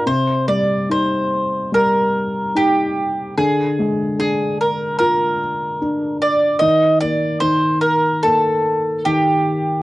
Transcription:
X:1
M:4/4
L:1/8
Q:1/4=73
K:Cdor
V:1 name="Mandolin"
c d c2 B2 G2 | _A2 A B B3 d | e d c B A2 G2 |]
V:2 name="Felt piano" clef=bass
C, G, E2 G,2 E2 | D, _A, D2 F2 D2 | E, B, E,2 B,2 E,2 |]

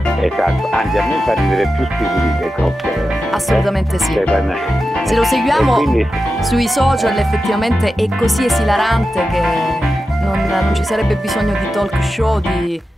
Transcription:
X:1
M:4/4
L:1/16
Q:"Swing 16ths" 1/4=114
K:Ddor
V:1 name="Flute"
d2 f2 a2 a4 g2 f2 f2- | f2 d12 z2 | d2 f2 a2 a4 c'2 a2 g2- | g2 g12 z2 |
d2 f2 a2 a4 g2 f2 f2- | f2 d12 z2 |]
V:2 name="Tenor saxophone"
F z G z A F z F z2 D z4 z | z16 | F z G z A F z F z2 D z4 z | z16 |
F z G z A F z F z2 D z4 z | z16 |]
V:3 name="Clav"
[D,A,] z [FG] z2 [CEFG] [D,A,] [CEFG] [D,A,] z [CEFG] [FG] [FG] [D,A,] [CEFG] z | [D,A,] z [FG] z2 [CEFG] [D,A,] [CEFG] [D,A,] z [CEFG] [FG] [FG] [D,A,] [CEFG] z | [D,A,] z [FG] z2 [CEFG] [D,A,] [CEFG] [D,A,] z [CEFG] [FG] [FG] [D,A,] [CEFG] z | [G,,D,] z [B,F] z2 [A,B,F] [G,,D,] [A,B,F] [G,,D,] z [A,B,F] [B,F] z [A,B,F] [G,,D,] [A,B,F] |
D, z [EF] z2 [G,CEF] D, [G,CEF] D, z [G,CEF] [EF] [EF] D, [G,CEF] z | D, z [EF] z2 [G,CEF] D, [G,CEF] D, z [G,CEF] [EF] D, z [G,CEF] [EF] |]
V:4 name="Clean electric guitar"
[F,CEG] z2 [F,CEA] z [F,CEG] z2 [F,CEG] z [F,CEG] z4 [F,CEG] | [F,CEG] z2 [F,CEA] z [F,CEG] z2 [F,CEA] z [F,CEG] z3 [F,CEG]2 | [F,CEG] z2 [F,CEA] z [F,CEG]2 z [F,CEG] z [F,CEG] z4 [F,CEG] | [G,B,FA]2 z [G,B,FB] z [G,B,FA] z2 [G,B,FB] z [G,B,FA] z3 [G,B,FA] z |
[F,CEG] z2 [F,CEA] z [F,CEG] z2 [F,CEG]2 [F,CEG] z4 [F,CEG] | [F,CEG] z2 [F,CEA] z [F,CEG] z2 [F,CEA] z [F,CEG] z3 [F,CEG] z |]
V:5 name="Fingered electric bass" clef=bass
D,,2 z C,, z2 A,,,2 z2 C,, z D,,2 A,,, z | D,,2 z C,, z2 A,,,2 z2 C,, z D,,2 A,,, z | D,,2 z C,, z2 A,,,2 z2 C,, z D,,2 A,,, z | G,,,2 z F,,, z2 D,,2 z2 F,, z G,,2 D,, z |
D,,2 z C,, z2 A,,,2 z2 C,, z D,,2 A,,, z | D,,2 z C,, z2 A,,,2 z2 C,, z D,,2 A,,, z |]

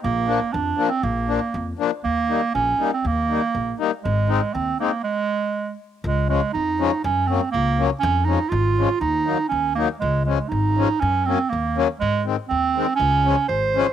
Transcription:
X:1
M:2/4
L:1/16
Q:1/4=120
K:Ab
V:1 name="Clarinet"
B,4 =D3 C | B,6 z2 | B,4 D3 C | B,6 z2 |
A,4 C2 B,2 | A,6 z2 | [K:Db] A,2 A,2 E4 | D2 C2 B,3 z |
D2 E2 F4 | E4 D2 B,2 | A,2 A,2 E4 | D2 C2 B,3 z |
A,2 z2 C4 | D4 c4 |]
V:2 name="Accordion"
z2 [F,B,=D]2 z2 [F,B,D]2 | z2 [F,B,=D]2 z2 [F,B,D]2 | z2 [G,B,E]2 z2 [G,B,E]2 | z2 [G,B,E]2 z2 [G,B,E]2 |
z2 [A,CE]2 z2 [A,CE]2 | z8 | [K:Db] z2 [F,A,D]2 z2 [F,A,D]2 | z2 [G,B,D]2 z2 [G,B,D]2 |
z2 [F,A,D]2 z2 [F,A,D]2 | z2 [G,B,E]2 z2 [G,B,E]2 | z2 [F,A,D]2 z2 [F,A,D]2 | z2 [G,B,D]2 z2 [G,B,D]2 |
z2 [E,A,C]2 z2 [E,A,C]2 | z2 [F,A,D]2 z2 [F,A,D]2 |]
V:3 name="Upright bass" clef=bass
B,,,4 F,,2 z2 | B,,,4 F,,2 z2 | E,,4 B,,,2 z2 | E,,4 B,,,2 z2 |
A,,,4 E,,2 z2 | z8 | [K:Db] D,,4 F,,4 | G,,4 D,,4 |
F,,4 A,,,4 | E,,4 E,,4 | D,,4 A,,,4 | G,,4 E,,4 |
A,,4 E,,4 | D,,4 A,,,4 |]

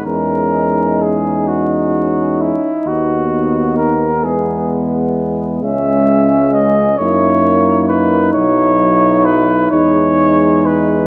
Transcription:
X:1
M:6/8
L:1/8
Q:3/8=43
K:Elyd
V:1 name="Cornet"
A2 G F2 E | F2 A G z2 | e2 d c2 B | c2 B c2 B |]
V:2 name="French horn section"
D6- | D3 B,3 | C3 E3- | E3 D3 |]
V:3 name="Trombone section"
C6 | B,6 | C3 D3- | D6 |]
V:4 name="Trombone" clef=bass
G,4- G, z | B,3 G,3 | G,3 A,3 | F,3 G,3 |]
V:5 name="Tuba" clef=bass
E,,4- E,, z | D,,3 E,,3 | C,,3 F,,3 | B,,,3 E,,3 |]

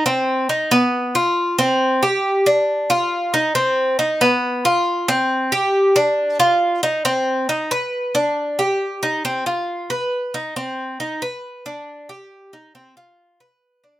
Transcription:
X:1
M:4/4
L:1/8
Q:1/4=137
K:Cm
V:1 name="Cuban tres"
C2 E =B,2 F2 C- | C G2 D2 F2 E | C2 E =B,2 F2 C- | C G2 D2 F2 E |
C2 E =B2 D2 G- | G E C F2 =B2 ^D | C2 E =B2 D2 G- | G E C F2 =B2 D |]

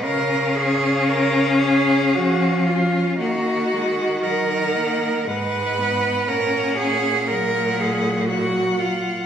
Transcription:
X:1
M:3/4
L:1/8
Q:1/4=58
K:F#
V:1 name="Cello"
e6 | f2 f2 f2 | f2 f2 f2 |]
V:2 name="Cello"
A G A G F E | F2 A2 B2 | A G A G F E |]
V:3 name="Cello"
C6 | A, G, F, A, G, B, | C2 F,4 |]
V:4 name="Cello" clef=bass
C,4 E,2 | D,4 G,,2 | A,,6 |]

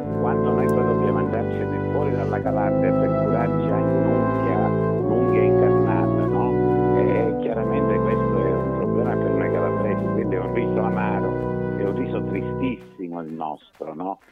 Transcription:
X:1
M:6/8
L:1/8
Q:3/8=47
K:Bphr
V:1 name="Trumpet section"
c3 B3 | e3 c3 | ^c3 B3 | c3 c3 |
B4- B z |]
V:2 name="French horn section"
F3 G3 | E3 G3 | F3 D3 | E3 G3 |
F4- F z |]
V:3 name="Euphonium"
A,4 z2 | C2 B, C2 A, | F2 E F2 B, | A,2 G, A,2 G, |
F,3 z3 |]
V:4 name="Trombone" clef=bass
D,6 | E,6 | ^C,3 D,3 | E,3 E,3 |
^D,4- D, z |]
V:5 name="Tuba" clef=bass
A,,,3 G,,,3 | ^G,,,3 A,,,3 | ^A,,,3 B,,,3 | C,,3 A,,,3 |
B,,,4- B,,, z |]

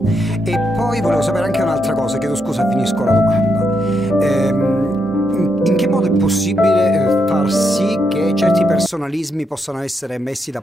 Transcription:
X:1
M:6/8
L:1/16
Q:3/8=40
K:Am
V:1 name="Grand piano"
z2 g2 d2 e4 f2 | e4 d2 c4 B2 | z2 e2 c2 d4 e2 |]
V:2 name="Grand piano" clef=bass
A,,, A, B A, C A, C A, C A, G, A, | A,,, G, B G, D G, C G, D G, F, G, | G,, G, A G, D G, _B, G, D G, F, G, |]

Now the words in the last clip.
E poi volevo sapere anche un'altra cosa, chiedo scusa, finisco la domanda. Ehm, in che modo è possibile eh, far sì che certi personalismi possano essere messi da